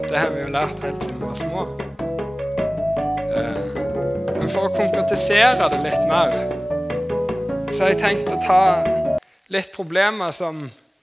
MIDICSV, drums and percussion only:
0, 0, Header, 1, 2, 480
1, 0, Start_track
1, 0, Key_signature, 4, "minor"
1, 0, Tempo, 392157
1, 1721, Time_signature, 4, 2, 24, 8
1, 5564, Key_signature, 3, "minor"
1, 11241, End_track
2, 0, Start_track
2, 0, Title_t, "Drums"
2, 41, Note_on_c, 9, 60, 33
2, 41, Note_on_c, 9, 63, 33
2, 41, Note_on_c, 9, 75, 67
2, 43, Note_on_c, 9, 65, 88
2, 163, Note_off_c, 9, 60, 0
2, 163, Note_off_c, 9, 75, 0
2, 164, Note_off_c, 9, 63, 0
2, 165, Note_off_c, 9, 65, 0
2, 278, Note_on_c, 9, 63, 81
2, 281, Note_on_c, 9, 60, 59
2, 281, Note_on_c, 9, 65, 68
2, 281, Note_on_c, 9, 66, 62
2, 400, Note_off_c, 9, 63, 0
2, 403, Note_off_c, 9, 60, 0
2, 404, Note_off_c, 9, 65, 0
2, 404, Note_off_c, 9, 66, 0
2, 515, Note_on_c, 9, 60, 35
2, 522, Note_on_c, 9, 63, 37
2, 637, Note_off_c, 9, 60, 0
2, 644, Note_off_c, 9, 63, 0
2, 752, Note_on_c, 9, 75, 72
2, 755, Note_on_c, 9, 60, 68
2, 758, Note_on_c, 9, 65, 98
2, 764, Note_on_c, 9, 63, 29
2, 874, Note_off_c, 9, 75, 0
2, 877, Note_off_c, 9, 60, 0
2, 881, Note_off_c, 9, 65, 0
2, 887, Note_off_c, 9, 63, 0
2, 995, Note_on_c, 9, 65, 63
2, 1005, Note_on_c, 9, 63, 36
2, 1117, Note_off_c, 9, 65, 0
2, 1127, Note_off_c, 9, 63, 0
2, 1235, Note_on_c, 9, 60, 65
2, 1235, Note_on_c, 9, 61, 72
2, 1240, Note_on_c, 9, 63, 69
2, 1240, Note_on_c, 9, 65, 67
2, 1240, Note_on_c, 9, 66, 82
2, 1358, Note_off_c, 9, 60, 0
2, 1358, Note_off_c, 9, 61, 0
2, 1362, Note_off_c, 9, 63, 0
2, 1362, Note_off_c, 9, 65, 0
2, 1362, Note_off_c, 9, 66, 0
2, 1469, Note_on_c, 9, 60, 31
2, 1479, Note_on_c, 9, 63, 82
2, 1591, Note_off_c, 9, 60, 0
2, 1602, Note_off_c, 9, 63, 0
2, 1712, Note_on_c, 9, 75, 66
2, 1717, Note_on_c, 9, 60, 64
2, 1718, Note_on_c, 9, 63, 37
2, 1722, Note_on_c, 9, 65, 87
2, 1834, Note_off_c, 9, 75, 0
2, 1839, Note_off_c, 9, 60, 0
2, 1840, Note_off_c, 9, 63, 0
2, 1844, Note_off_c, 9, 65, 0
2, 1959, Note_on_c, 9, 63, 33
2, 2081, Note_off_c, 9, 63, 0
2, 2191, Note_on_c, 9, 75, 68
2, 2194, Note_on_c, 9, 60, 53
2, 2200, Note_on_c, 9, 63, 85
2, 2200, Note_on_c, 9, 65, 90
2, 2200, Note_on_c, 9, 66, 57
2, 2313, Note_off_c, 9, 75, 0
2, 2316, Note_off_c, 9, 60, 0
2, 2323, Note_off_c, 9, 63, 0
2, 2323, Note_off_c, 9, 65, 0
2, 2323, Note_off_c, 9, 66, 0
2, 2437, Note_on_c, 9, 63, 95
2, 2559, Note_off_c, 9, 63, 0
2, 2677, Note_on_c, 9, 60, 65
2, 2681, Note_on_c, 9, 63, 33
2, 2682, Note_on_c, 9, 65, 63
2, 2800, Note_off_c, 9, 60, 0
2, 2803, Note_off_c, 9, 63, 0
2, 2805, Note_off_c, 9, 65, 0
2, 2920, Note_on_c, 9, 63, 35
2, 2925, Note_on_c, 9, 65, 67
2, 3042, Note_off_c, 9, 63, 0
2, 3048, Note_off_c, 9, 65, 0
2, 3154, Note_on_c, 9, 60, 58
2, 3154, Note_on_c, 9, 61, 67
2, 3154, Note_on_c, 9, 75, 65
2, 3163, Note_on_c, 9, 63, 74
2, 3167, Note_on_c, 9, 65, 91
2, 3167, Note_on_c, 9, 66, 82
2, 3276, Note_off_c, 9, 60, 0
2, 3276, Note_off_c, 9, 61, 0
2, 3276, Note_off_c, 9, 75, 0
2, 3285, Note_off_c, 9, 63, 0
2, 3290, Note_off_c, 9, 65, 0
2, 3290, Note_off_c, 9, 66, 0
2, 3395, Note_on_c, 9, 63, 82
2, 3518, Note_off_c, 9, 63, 0
2, 3631, Note_on_c, 9, 60, 58
2, 3639, Note_on_c, 9, 63, 30
2, 3652, Note_on_c, 9, 65, 74
2, 3754, Note_off_c, 9, 60, 0
2, 3761, Note_off_c, 9, 63, 0
2, 3774, Note_off_c, 9, 65, 0
2, 3876, Note_on_c, 9, 60, 30
2, 3882, Note_on_c, 9, 63, 35
2, 3883, Note_on_c, 9, 75, 59
2, 3887, Note_on_c, 9, 65, 87
2, 3998, Note_off_c, 9, 60, 0
2, 4005, Note_off_c, 9, 63, 0
2, 4005, Note_off_c, 9, 75, 0
2, 4010, Note_off_c, 9, 65, 0
2, 4115, Note_on_c, 9, 60, 54
2, 4120, Note_on_c, 9, 63, 84
2, 4129, Note_on_c, 9, 65, 62
2, 4129, Note_on_c, 9, 66, 59
2, 4237, Note_off_c, 9, 60, 0
2, 4243, Note_off_c, 9, 63, 0
2, 4252, Note_off_c, 9, 65, 0
2, 4252, Note_off_c, 9, 66, 0
2, 4286, Note_on_c, 9, 63, 90
2, 4352, Note_on_c, 9, 60, 80
2, 4365, Note_on_c, 9, 65, 69
2, 4409, Note_off_c, 9, 63, 0
2, 4475, Note_off_c, 9, 60, 0
2, 4487, Note_off_c, 9, 65, 0
2, 4594, Note_on_c, 9, 60, 84
2, 4607, Note_on_c, 9, 63, 97
2, 4607, Note_on_c, 9, 65, 73
2, 4607, Note_on_c, 9, 75, 76
2, 4716, Note_off_c, 9, 60, 0
2, 4729, Note_off_c, 9, 65, 0
2, 4729, Note_off_c, 9, 75, 0
2, 4730, Note_off_c, 9, 63, 0
2, 4769, Note_on_c, 9, 64, 76
2, 4831, Note_on_c, 9, 60, 77
2, 4891, Note_off_c, 9, 64, 0
2, 4921, Note_on_c, 9, 64, 67
2, 4953, Note_off_c, 9, 60, 0
2, 5043, Note_off_c, 9, 64, 0
2, 5081, Note_on_c, 9, 64, 79
2, 5203, Note_off_c, 9, 64, 0
2, 5237, Note_on_c, 9, 64, 95
2, 5321, Note_on_c, 9, 61, 78
2, 5328, Note_on_c, 9, 66, 91
2, 5359, Note_off_c, 9, 64, 0
2, 5397, Note_on_c, 9, 64, 109
2, 5443, Note_off_c, 9, 61, 0
2, 5451, Note_off_c, 9, 66, 0
2, 5520, Note_off_c, 9, 64, 0
2, 5563, Note_on_c, 9, 60, 63
2, 5563, Note_on_c, 9, 63, 36
2, 5566, Note_on_c, 9, 65, 89
2, 5568, Note_on_c, 9, 75, 59
2, 5685, Note_off_c, 9, 60, 0
2, 5686, Note_off_c, 9, 63, 0
2, 5688, Note_off_c, 9, 65, 0
2, 5691, Note_off_c, 9, 75, 0
2, 5807, Note_on_c, 9, 63, 34
2, 5929, Note_off_c, 9, 63, 0
2, 6036, Note_on_c, 9, 60, 61
2, 6045, Note_on_c, 9, 65, 91
2, 6045, Note_on_c, 9, 66, 54
2, 6046, Note_on_c, 9, 75, 67
2, 6050, Note_on_c, 9, 63, 74
2, 6158, Note_off_c, 9, 60, 0
2, 6167, Note_off_c, 9, 65, 0
2, 6167, Note_off_c, 9, 66, 0
2, 6169, Note_off_c, 9, 75, 0
2, 6172, Note_off_c, 9, 63, 0
2, 6285, Note_on_c, 9, 63, 103
2, 6407, Note_off_c, 9, 63, 0
2, 6519, Note_on_c, 9, 60, 70
2, 6525, Note_on_c, 9, 65, 70
2, 6526, Note_on_c, 9, 63, 34
2, 6641, Note_off_c, 9, 60, 0
2, 6647, Note_off_c, 9, 65, 0
2, 6648, Note_off_c, 9, 63, 0
2, 6760, Note_on_c, 9, 65, 63
2, 6763, Note_on_c, 9, 63, 35
2, 6883, Note_off_c, 9, 65, 0
2, 6886, Note_off_c, 9, 63, 0
2, 7004, Note_on_c, 9, 63, 70
2, 7004, Note_on_c, 9, 75, 68
2, 7005, Note_on_c, 9, 60, 63
2, 7005, Note_on_c, 9, 61, 72
2, 7006, Note_on_c, 9, 65, 101
2, 7006, Note_on_c, 9, 66, 80
2, 7126, Note_off_c, 9, 75, 0
2, 7127, Note_off_c, 9, 63, 0
2, 7128, Note_off_c, 9, 60, 0
2, 7128, Note_off_c, 9, 61, 0
2, 7129, Note_off_c, 9, 65, 0
2, 7129, Note_off_c, 9, 66, 0
2, 7239, Note_on_c, 9, 63, 92
2, 7362, Note_off_c, 9, 63, 0
2, 7487, Note_on_c, 9, 60, 65
2, 7489, Note_on_c, 9, 65, 62
2, 7490, Note_on_c, 9, 63, 33
2, 7609, Note_off_c, 9, 60, 0
2, 7611, Note_off_c, 9, 65, 0
2, 7612, Note_off_c, 9, 63, 0
2, 7726, Note_on_c, 9, 60, 36
2, 7726, Note_on_c, 9, 65, 88
2, 7726, Note_on_c, 9, 75, 66
2, 7728, Note_on_c, 9, 63, 33
2, 7848, Note_off_c, 9, 75, 0
2, 7849, Note_off_c, 9, 60, 0
2, 7849, Note_off_c, 9, 65, 0
2, 7851, Note_off_c, 9, 63, 0
2, 7965, Note_on_c, 9, 63, 83
2, 7966, Note_on_c, 9, 60, 55
2, 7969, Note_on_c, 9, 65, 62
2, 7969, Note_on_c, 9, 66, 59
2, 8087, Note_off_c, 9, 63, 0
2, 8088, Note_off_c, 9, 60, 0
2, 8091, Note_off_c, 9, 65, 0
2, 8091, Note_off_c, 9, 66, 0
2, 8205, Note_on_c, 9, 60, 34
2, 8209, Note_on_c, 9, 63, 37
2, 8327, Note_off_c, 9, 60, 0
2, 8332, Note_off_c, 9, 63, 0
2, 8444, Note_on_c, 9, 75, 67
2, 8446, Note_on_c, 9, 60, 68
2, 8448, Note_on_c, 9, 65, 97
2, 8450, Note_on_c, 9, 63, 35
2, 8450, Note_on_c, 9, 64, 81
2, 8566, Note_off_c, 9, 75, 0
2, 8569, Note_off_c, 9, 60, 0
2, 8570, Note_off_c, 9, 65, 0
2, 8572, Note_off_c, 9, 63, 0
2, 8572, Note_off_c, 9, 64, 0
2, 8684, Note_on_c, 9, 65, 71
2, 8689, Note_on_c, 9, 63, 35
2, 8689, Note_on_c, 9, 64, 66
2, 8806, Note_off_c, 9, 65, 0
2, 8811, Note_off_c, 9, 63, 0
2, 8811, Note_off_c, 9, 64, 0
2, 8920, Note_on_c, 9, 65, 76
2, 8920, Note_on_c, 9, 66, 79
2, 8923, Note_on_c, 9, 60, 70
2, 8923, Note_on_c, 9, 61, 69
2, 8927, Note_on_c, 9, 63, 66
2, 9042, Note_off_c, 9, 65, 0
2, 9042, Note_off_c, 9, 66, 0
2, 9045, Note_off_c, 9, 60, 0
2, 9045, Note_off_c, 9, 61, 0
2, 9050, Note_off_c, 9, 63, 0
2, 9163, Note_on_c, 9, 60, 31
2, 9168, Note_on_c, 9, 63, 90
2, 9285, Note_off_c, 9, 60, 0
2, 9291, Note_off_c, 9, 63, 0
2, 9399, Note_on_c, 9, 60, 58
2, 9399, Note_on_c, 9, 65, 88
2, 9402, Note_on_c, 9, 75, 61
2, 9411, Note_on_c, 9, 63, 35
2, 9521, Note_off_c, 9, 60, 0
2, 9521, Note_off_c, 9, 65, 0
2, 9524, Note_off_c, 9, 75, 0
2, 9533, Note_off_c, 9, 63, 0
2, 9644, Note_on_c, 9, 63, 34
2, 9767, Note_off_c, 9, 63, 0
2, 9877, Note_on_c, 9, 60, 56
2, 9879, Note_on_c, 9, 65, 95
2, 9879, Note_on_c, 9, 66, 59
2, 9879, Note_on_c, 9, 75, 66
2, 9881, Note_on_c, 9, 63, 81
2, 9999, Note_off_c, 9, 60, 0
2, 10002, Note_off_c, 9, 65, 0
2, 10002, Note_off_c, 9, 66, 0
2, 10002, Note_off_c, 9, 75, 0
2, 10004, Note_off_c, 9, 63, 0
2, 10116, Note_on_c, 9, 63, 107
2, 10238, Note_off_c, 9, 63, 0
2, 10354, Note_on_c, 9, 60, 63
2, 10358, Note_on_c, 9, 65, 67
2, 10359, Note_on_c, 9, 63, 34
2, 10477, Note_off_c, 9, 60, 0
2, 10480, Note_off_c, 9, 65, 0
2, 10481, Note_off_c, 9, 63, 0
2, 10600, Note_on_c, 9, 65, 71
2, 10601, Note_on_c, 9, 63, 33
2, 10723, Note_off_c, 9, 63, 0
2, 10723, Note_off_c, 9, 65, 0
2, 10838, Note_on_c, 9, 60, 59
2, 10838, Note_on_c, 9, 61, 76
2, 10838, Note_on_c, 9, 65, 101
2, 10838, Note_on_c, 9, 66, 85
2, 10845, Note_on_c, 9, 63, 72
2, 10845, Note_on_c, 9, 75, 59
2, 10960, Note_off_c, 9, 60, 0
2, 10960, Note_off_c, 9, 61, 0
2, 10960, Note_off_c, 9, 65, 0
2, 10960, Note_off_c, 9, 66, 0
2, 10967, Note_off_c, 9, 75, 0
2, 10968, Note_off_c, 9, 63, 0
2, 11073, Note_on_c, 9, 63, 83
2, 11196, Note_off_c, 9, 63, 0
2, 11241, End_track
0, 0, End_of_file